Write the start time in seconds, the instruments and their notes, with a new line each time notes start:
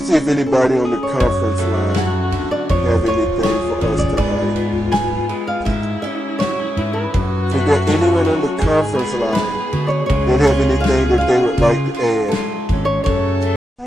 Already playing: clean electric guitar C#3 G#3, nylon-string guitar F4
0.10 clean electric guitar C#4
0.46 nylon-string guitar A4
0.85 clean electric guitar G#4
1.03 nylon-string guitar C#5
1.20 fingered electric bass F#2, clean electric guitar F#2, viola F#4, nylon-string guitar C#5, kick, ride
1.58 clean electric guitar A3, steel-string acoustic guitar A4, ride
1.94 clean electric guitar C#3, nylon-string guitar F#5, snare, ride
2.32 clean electric guitar D3, ride
2.51 nylon-string guitar D5
2.69 fingered electric bass F2, clean electric guitar F3, viola F4, nylon-string guitar C#5, kick, ride
3.06 clean electric guitar F4, nylon-string guitar C#5, ride
3.43 clean electric guitar G#4, nylon-string guitar C#5, snare, ride
3.81 fingered electric bass G#1, clean electric guitar C#4 G#4, ride
3.98 nylon-string guitar D5
4.17 fingered electric bass G#2, clean electric guitar G#2 G#3 B3 B4, viola F4, steel-string acoustic guitar G#4, nylon-string guitar D5, kick, ride
4.56 clean electric guitar B3, ride
4.92 clean electric guitar B4, nylon-string guitar G#5, snare, ride
5.29 clean electric guitar G#3 B4, ride
5.47 nylon-string guitar F5
5.64 fingered electric bass G#2, clean electric guitar G#2, viola E4, nylon-string guitar E5, kick, ride
6.02 clean electric guitar C#4, nylon-string guitar E5, ride
6.39 clean electric guitar F#4, nylon-string guitar C#5, snare, ride
6.60 clean electric guitar G#4
6.77 fingered electric bass G#2, clean electric guitar E3 E4, ride
6.93 nylon-string guitar B4
7.13 fingered electric bass F#2, clean electric guitar F#2, viola F#4, kick, ride
7.51 clean electric guitar A3, ride
7.87 clean electric guitar C#4, nylon-string guitar A4, snare, ride
8.25 clean electric guitar F#3 C#4, ride
8.58 fingered electric bass G#2, clean electric guitar G#2, nylon-string guitar G#4, viola G#4, kick, ride
8.95 nylon-string guitar B4
8.99 clean electric guitar B3, ride
9.33 nylon-string guitar B4, snare, ride
9.38 clean electric guitar A2
9.72 clean electric guitar B2, fingered electric bass D3, ride
9.87 nylon-string guitar C#5 D5
10.06 fingered electric bass C#2, clean electric guitar C#3, viola G#4, nylon-string guitar C#5, kick, ride
10.11 clean electric guitar G#3 C#4 F4
10.44 steel-string acoustic guitar F4, nylon-string guitar C#5, ride
10.49 clean electric guitar C#4
10.80 nylon-string guitar F5, ride
10.85 clean electric guitar F4, snare
11.18 clean electric guitar F4, nylon-string guitar F5, ride
11.58 fingered electric bass C#3, kick, ride
11.62 clean electric guitar F4
11.94 clean electric guitar F4, ride
12.28 nylon-string guitar A4, ride
12.32 clean electric guitar G#2 F4, snare
12.69 fingered electric bass G#1, clean electric guitar C#4, kick, ride
12.85 nylon-string guitar C#5
13.04 fingered electric bass F#2, harmonium C#3 F#3 A3 C#4 A4, viola A4, nylon-string guitar C#5, kick, ride
13.08 clean electric guitar F#2
13.42 clean electric guitar A3, ride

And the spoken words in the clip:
see if anybody on the conference line have anything for us tonight. Is there anyone on the conference line that have anything that they would like to add? I